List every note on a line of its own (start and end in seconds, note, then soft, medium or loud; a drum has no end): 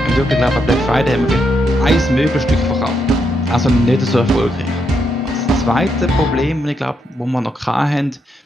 0.00 0.10 C5 medium
0.09 0.67 C2 medium
0.09 0.43 F2 medium
0.09 0.43 D#3 loud
0.09 0.16 C5 loud
0.09 kick medium
0.09 snare soft
0.09 ride medium
0.31 0.50 D#5 medium
0.46 0.66 F2 medium
0.46 0.67 D#3 medium
0.46 snare soft
0.46 ride medium
0.51 0.56 C5 medium
0.67 1.27 A#1 medium
0.67 1.02 F2 medium
0.67 1.03 D#3 medium
0.67 kick medium
0.67 snare loud
0.67 ride medium
0.72 1.18 A4 medium
1.06 1.26 F2 medium
1.06 1.27 D#3 medium
1.06 snare soft
1.06 ride medium
1.18 1.31 G4 medium
1.28 1.87 C2 medium
1.28 1.63 C3 medium
1.28 1.63 G3 medium
1.28 1.92 A#4 medium
1.28 kick medium
1.28 snare soft
1.28 ride medium
1.66 1.86 C3 medium
1.66 1.86 G3 medium
1.66 snare soft
1.66 ride medium
1.88 2.47 D2 medium
1.88 2.22 C3 medium
1.88 2.23 A3 medium
1.88 2.84 C5 medium
1.88 kick medium
1.88 snare loud
1.88 ride medium
2.26 2.46 C3 medium
2.26 2.47 A3 medium
2.26 snare soft
2.26 ride medium
2.48 3.07 E2 medium
2.48 2.82 C3 medium
2.48 2.82 A#3 medium
2.48 kick medium
2.48 snare soft
2.48 ride medium
2.86 3.06 C3 medium
2.86 3.07 A#3 medium
2.86 snare soft
2.86 ride medium
3.08 3.67 F2 medium
3.08 3.42 C3 medium
3.08 3.43 A#3 loud
3.08 kick medium
3.08 snare loud
3.08 ride medium
3.46 3.66 C3 medium
3.46 3.67 A#3 medium
3.46 snare soft
3.46 ride medium
3.69 4.27 G2 medium
3.69 4.03 C3 medium
3.69 4.03 G3 medium
3.69 kick medium
3.69 snare soft
3.69 ride medium
4.07 4.27 C3 medium
4.07 4.27 G3 medium
4.07 snare soft
4.07 ride medium
4.29 4.87 F2 medium
4.29 4.63 C3 medium
4.29 4.63 A3 medium
4.29 kick medium
4.29 snare loud
4.29 ride medium
4.67 4.87 C3 medium
4.67 4.87 A3 medium
4.67 snare soft
4.67 ride medium
4.89 5.24 E2 medium
4.89 5.23 C3 medium
4.89 5.23 A#3 medium
4.89 kick medium
4.89 snare soft
4.89 ride medium
5.26 5.47 C3 medium
5.26 5.47 A#3 medium
5.26 muted upright bass stroke soft
5.26 snare soft
5.26 ride medium
5.49 6.07 D2 medium
5.49 5.83 C3 medium
5.49 5.83 A#3 medium
5.49 kick medium
5.49 snare loud
5.49 ride medium
5.87 6.07 C3 medium
5.87 6.07 A#3 medium
5.87 snare soft
5.87 ride medium
6.08 6.44 C2 medium
6.08 6.39 C3 loud
6.08 6.39 A#3 loud
6.08 6.40 E4 loud
6.08 6.40 A4 loud
6.08 kick loud
6.08 crash medium